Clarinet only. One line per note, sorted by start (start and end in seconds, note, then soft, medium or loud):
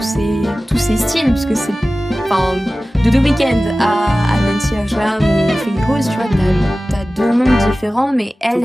0.00 0.16 A3 medium
0.14 0.43 E4 medium
0.72 1.15 F4 medium
1.14 1.26 D4 medium
1.27 1.56 C#4 medium
1.54 1.68 D4 medium
1.69 1.81 D4 medium
1.81 2.21 F4 medium
2.24 2.64 G4 medium
2.96 3.21 A#3 medium
3.23 3.38 D4 medium
3.37 3.80 E4 medium
3.79 4.07 F4 loud
4.08 4.88 D4 loud
5.21 5.64 E4 loud
5.63 5.79 A#3 medium
5.77 6.05 A3 medium
6.06 6.21 A3 medium
6.19 7.17 G3 medium
7.45 7.71 G3 medium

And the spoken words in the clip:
ces tous ces styles parce que c'est enfin de The Weeknd à, à Nancy Ashram ou Fayrouz, tu vois, t'as Mhm. t'as deux mondes différents, mais elle,